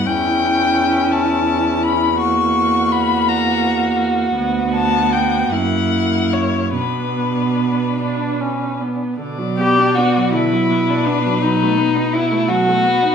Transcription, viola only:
0, 0, Header, 1, 2, 480
1, 0, Start_track
1, 0, Key_signature, 2, "minor"
1, 0, Tempo, 719424
1, 36, Time_signature, 6, 3, 24, 8
1, 2918, Tempo, 779221
1, 3878, Tempo, 819672
1, 5798, Tempo, 742574
1, 7238, Tempo, 703400
1, 8405, End_track
2, 0, Start_track
2, 0, Title_t, "Viola"
2, 0, Program_c, 0, 41
2, 38, Note_on_c, 0, 61, 46
2, 1470, Note_off_c, 0, 61, 0
2, 1474, Note_on_c, 0, 58, 46
2, 2891, Note_off_c, 0, 58, 0
2, 2923, Note_on_c, 0, 59, 42
2, 3628, Note_on_c, 0, 58, 41
2, 3637, Note_off_c, 0, 59, 0
2, 4348, Note_off_c, 0, 58, 0
2, 4352, Note_on_c, 0, 59, 34
2, 5022, Note_off_c, 0, 59, 0
2, 5085, Note_on_c, 0, 62, 45
2, 5328, Note_on_c, 0, 61, 38
2, 5337, Note_off_c, 0, 62, 0
2, 5566, Note_on_c, 0, 59, 35
2, 5575, Note_off_c, 0, 61, 0
2, 5792, Note_off_c, 0, 59, 0
2, 5796, Note_on_c, 0, 50, 41
2, 5912, Note_on_c, 0, 54, 44
2, 5922, Note_off_c, 0, 50, 0
2, 6042, Note_on_c, 0, 59, 39
2, 6052, Note_off_c, 0, 54, 0
2, 6167, Note_on_c, 0, 62, 43
2, 6177, Note_off_c, 0, 59, 0
2, 6296, Note_on_c, 0, 59, 41
2, 6306, Note_off_c, 0, 62, 0
2, 6419, Note_on_c, 0, 54, 41
2, 6429, Note_off_c, 0, 59, 0
2, 6526, Note_on_c, 0, 50, 43
2, 6535, Note_off_c, 0, 54, 0
2, 6649, Note_on_c, 0, 54, 38
2, 6659, Note_off_c, 0, 50, 0
2, 6768, Note_on_c, 0, 59, 39
2, 6778, Note_off_c, 0, 54, 0
2, 6887, Note_on_c, 0, 62, 41
2, 6897, Note_off_c, 0, 59, 0
2, 6999, Note_on_c, 0, 59, 39
2, 7008, Note_off_c, 0, 62, 0
2, 7121, Note_on_c, 0, 54, 41
2, 7131, Note_off_c, 0, 59, 0
2, 7233, Note_off_c, 0, 54, 0
2, 7237, Note_on_c, 0, 54, 41
2, 7364, Note_on_c, 0, 57, 45
2, 7374, Note_off_c, 0, 54, 0
2, 7476, Note_on_c, 0, 59, 41
2, 7486, Note_off_c, 0, 57, 0
2, 7597, Note_on_c, 0, 63, 42
2, 7608, Note_off_c, 0, 59, 0
2, 7727, Note_on_c, 0, 59, 43
2, 7737, Note_off_c, 0, 63, 0
2, 7840, Note_on_c, 0, 57, 39
2, 7850, Note_off_c, 0, 59, 0
2, 7958, Note_on_c, 0, 54, 43
2, 7968, Note_off_c, 0, 57, 0
2, 8091, Note_on_c, 0, 57, 40
2, 8102, Note_off_c, 0, 54, 0
2, 8203, Note_on_c, 0, 59, 44
2, 8214, Note_off_c, 0, 57, 0
2, 8324, Note_on_c, 0, 63, 44
2, 8335, Note_off_c, 0, 59, 0
2, 8405, Note_off_c, 0, 63, 0
2, 8405, End_track
0, 0, End_of_file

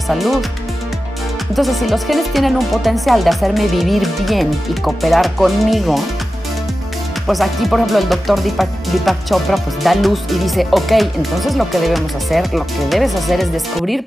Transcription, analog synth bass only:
0, 0, Header, 1, 2, 480
1, 0, Start_track
1, 0, Key_signature, -1, "minor"
1, 0, Tempo, 480000
1, 1887, Time_signature, 4, 2, 24, 8
1, 13794, End_track
2, 0, Start_track
2, 0, Title_t, "Analog synth bass"
2, 0, Program_c, 0, 38
2, 330, Note_on_c, 0, 29, 85
2, 687, Note_on_c, 0, 34, 94
2, 702, Note_off_c, 0, 29, 0
2, 985, Note_off_c, 0, 34, 0
2, 1051, Note_on_c, 0, 34, 99
2, 1345, Note_off_c, 0, 34, 0
2, 1531, Note_on_c, 0, 34, 83
2, 1825, Note_off_c, 0, 34, 0
2, 1888, Note_on_c, 0, 34, 98
2, 1967, Note_off_c, 0, 34, 0
2, 2251, Note_on_c, 0, 29, 87
2, 2608, Note_on_c, 0, 34, 94
2, 2623, Note_off_c, 0, 29, 0
2, 2905, Note_off_c, 0, 34, 0
2, 2972, Note_on_c, 0, 34, 96
2, 3265, Note_off_c, 0, 34, 0
2, 3451, Note_on_c, 0, 34, 85
2, 3745, Note_off_c, 0, 34, 0
2, 3808, Note_on_c, 0, 34, 101
2, 3887, Note_off_c, 0, 34, 0
2, 4171, Note_on_c, 0, 29, 89
2, 4528, Note_on_c, 0, 34, 93
2, 4543, Note_off_c, 0, 29, 0
2, 4825, Note_off_c, 0, 34, 0
2, 4891, Note_on_c, 0, 34, 97
2, 5185, Note_off_c, 0, 34, 0
2, 5372, Note_on_c, 0, 34, 80
2, 5665, Note_off_c, 0, 34, 0
2, 5728, Note_on_c, 0, 38, 97
2, 5807, Note_off_c, 0, 38, 0
2, 6093, Note_on_c, 0, 33, 82
2, 6449, Note_on_c, 0, 38, 94
2, 6464, Note_off_c, 0, 33, 0
2, 6746, Note_off_c, 0, 38, 0
2, 6812, Note_on_c, 0, 38, 98
2, 7106, Note_off_c, 0, 38, 0
2, 7292, Note_on_c, 0, 38, 84
2, 7586, Note_off_c, 0, 38, 0
2, 7648, Note_on_c, 0, 38, 96
2, 7727, Note_off_c, 0, 38, 0
2, 8012, Note_on_c, 0, 33, 84
2, 8368, Note_on_c, 0, 38, 94
2, 8383, Note_off_c, 0, 33, 0
2, 8665, Note_off_c, 0, 38, 0
2, 8732, Note_on_c, 0, 38, 98
2, 9025, Note_off_c, 0, 38, 0
2, 9211, Note_on_c, 0, 38, 87
2, 9505, Note_off_c, 0, 38, 0
2, 9568, Note_on_c, 0, 38, 98
2, 9648, Note_off_c, 0, 38, 0
2, 9931, Note_on_c, 0, 33, 83
2, 10288, Note_on_c, 0, 38, 97
2, 10303, Note_off_c, 0, 33, 0
2, 10585, Note_off_c, 0, 38, 0
2, 10652, Note_on_c, 0, 38, 97
2, 10946, Note_off_c, 0, 38, 0
2, 11132, Note_on_c, 0, 38, 85
2, 11426, Note_off_c, 0, 38, 0
2, 11488, Note_on_c, 0, 38, 99
2, 11567, Note_off_c, 0, 38, 0
2, 11852, Note_on_c, 0, 33, 85
2, 12207, Note_on_c, 0, 38, 93
2, 12222, Note_off_c, 0, 33, 0
2, 12505, Note_off_c, 0, 38, 0
2, 12572, Note_on_c, 0, 38, 94
2, 12865, Note_off_c, 0, 38, 0
2, 13051, Note_on_c, 0, 33, 82
2, 13345, Note_off_c, 0, 33, 0
2, 13407, Note_on_c, 0, 34, 100
2, 13487, Note_off_c, 0, 34, 0
2, 13794, End_track
0, 0, End_of_file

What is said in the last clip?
salud. Entonces, si los genes tienen un potencial de hacerme vivir bien y cooperar conmigo, pues aquí, por ejemplo, el doctor Deepak, Chopra pues da luz y dice, ok, entonces lo que debemos hacer, lo que debes hacer es descubrir